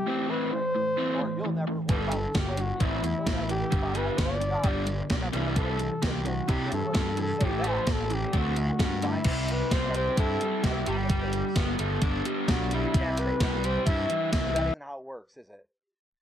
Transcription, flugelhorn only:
X:1
M:4/4
L:1/8
Q:1/4=130
K:Clyd
V:1 name="Flugelhorn"
G B c4 z2 | A2 G F E E2 G- | G B d4 z2 | A2 G F G A2 A |
G c A G F2 F E- | E B c c A2 G G- | G3 z3 F E- | E B2 c e2 e2 |]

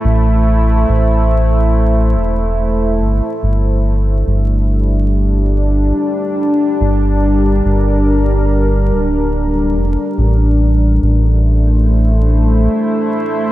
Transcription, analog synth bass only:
X:1
M:4/4
L:1/8
Q:"Swing 16ths" 1/4=71
K:Gdor
V:1 name="Analog synth bass" clef=bass
A,,,2 A,,,3 E,,,2 G,,, | G,,,2 G,,,4 z2 | G,,,2 G,,,3 D,,,2 F,,, | A,,,2 A,,,4 z2 |]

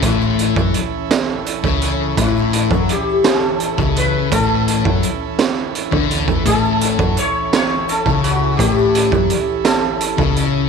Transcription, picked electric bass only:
X:1
M:6/8
L:1/16
Q:3/8=56
K:Amix
V:1 name="Picked electric bass" clef=bass
A,,,3 F,, z4 z C,,3 | A,,,3 F,, z4 z C,,3 | A,,,3 F,, z4 z D,,2 E,, | A,,,3 F,, z4 z C,,3 |
A,,,3 F,, z4 z C,,3 |]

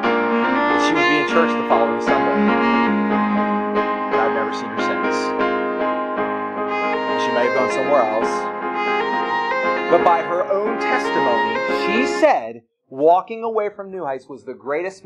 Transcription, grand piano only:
X:1
M:4/4
L:1/16
Q:"Swing 16ths" 1/4=117
K:Ab
V:1 name="Grand piano"
[B,=DFB]2 z [B,DFB]2 [B,DFA]4 z [B,DFB]2 z [B,DFA]2 z | [A,DFA]2 z [A,DFB]2 [A,DFB]3 [A,CEA]2 [A,CEA]2 z [A,CEA]2 z | [A,CEA]4 z [A,CEF]2 [A,CEB]2 z [A,CEF]2 z [A,CEA]2 z | [A,CEA]2 z [A,CEA]2 [A,CEB]2 [A,CEA]3 z [A,CEA]2 [A,CEA]2 z |
[A,CFA]2 z [A,CFA]2 [A,CFG]2 [A,CFGA]3 z [A,CFA]2 [A,CFB] [A,DFA]2- | [A,DFA]2 z [A,DFG]2 [A,DFG]2 [A,DFA]3 z [A,DFA]2 [A,DFA]2 z |]
V:2 name="Grand piano" clef=bass
[B,,,B,,]16 | [D,,D,]8 [A,,,A,,]8 | [A,,,A,,]16 | [A,,,A,,]16 |
[F,,,F,,]12- [F,,,F,,]2 [D,,D,]2- | [D,,D,]12- [D,,D,]2 z2 |]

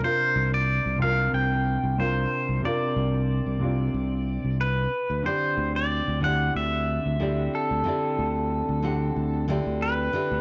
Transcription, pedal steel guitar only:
X:1
M:4/4
L:1/16
Q:"Swing 16ths" 1/4=92
K:Dphr
V:1 name="Pedal steel guitar"
c3 d3 f2 g4 c4 | d12 =B4 | c3 d3 ^f2 =e6 A2- | A8- A2 z2 =B4 |]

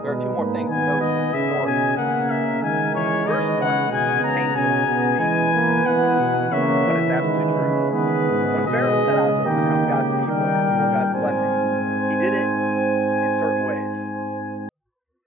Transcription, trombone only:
X:1
M:4/4
L:1/8
Q:1/4=88
K:G#m
V:1 name="Trombone"
G, A, B,2 C2 A,2 | G,4 B,2 C B, | G, A, B,2 A, z G,2 | B,2 G,2 A,2 =G,2 |
^B,8 |]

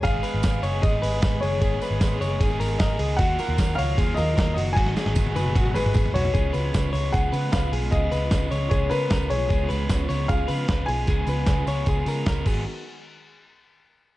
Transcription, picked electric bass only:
X:1
M:4/4
L:1/16
Q:1/4=152
K:C#mix
V:1 name="Picked electric bass" clef=bass
G,,,2 z G,,, G,,,2 F,,,2 G,,,2 G,,,2 G,,,2 F,,,2 | G,,,2 z G,,, G,,,2 F,,,2 G,,,2 G,,,2 G,,,2 C,,2 | D,,2 z D,, D,,2 C,,2 D,,2 D,,2 D,,2 F,,,2 | G,,,2 z G,,, z2 F,,,2 G,,,2 G,,,2 G,,,2 B,,,2 |
C,,2 C,,2 C,,2 C,,2 C,,2 C,2 C,,2 B,,,2 | C,,2 C,,2 C,,2 C,,2 C,,2 C,2 C,,2 B,,,2 | C,,2 C,,2 C,,2 C,,2 C,,2 C,2 C,,2 B,,,2 | C,,2 C,,2 C,,2 C,,2 C,,2 C,2 C,,2 G,,,2 |
z16 |]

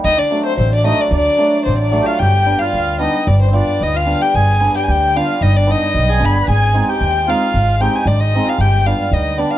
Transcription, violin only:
X:1
M:2/4
L:1/16
Q:1/4=112
K:none
V:1 name="Violin"
_e d2 c c d e d | d4 c d2 f | g3 f3 _e2 | d c d2 _e f2 g |
_a3 g/2 a/2 g2 f2 | _e d e4 b2 | _a2- a/2 a/2 g3 f2- | f2 g _a d _e2 f |
g2 f2 _e2 d f |]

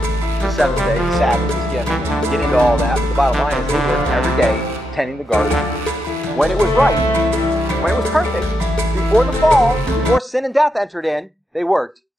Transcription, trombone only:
X:1
M:4/4
L:1/8
Q:1/4=165
K:Flyd
V:1 name="Trombone" clef=bass
z2 G, F, G, F,2 D, | z2 E, D, E, D,2 A,, | z2 D, C, D,2 C,2 | C, z4 D, D, z |
z8 | z8 | z8 |]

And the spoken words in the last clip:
the seventh day, the Sabbath was given, and we can get into all that, but the bottom line is they worked every day tending the garden when it was right, when it was perfect, before the fall, before sin and death entered in, they worked